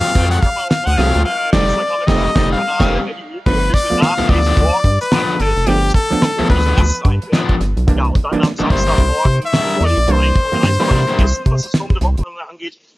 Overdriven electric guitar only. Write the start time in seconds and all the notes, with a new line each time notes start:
0.15 F#3 C4 F4 A4
0.98 F#3 C4 F4 A4
1.53 G3 C4 D#4 A4
2.07 G3 C4 D#4 A4
2.35 G3 C4 D#4 A4
2.80 G3 C4 D#4 A4
4.18 F3 B3 D4 A4
4.46 F3 B3 D4 A4
5.12 F3 B3 D4 A4
6.39 F3 B3 D4 A4
6.66 F3 B3 D4 A4
7.33 F3 B3 D4 A4
8.59 G3 D4 E4 A#4
8.87 G3 D4 E4 A#4
9.53 G3 D4 E4 A#4
10.80 G3 D4 E4 A#4
11.08 G3 D4 E4 A#4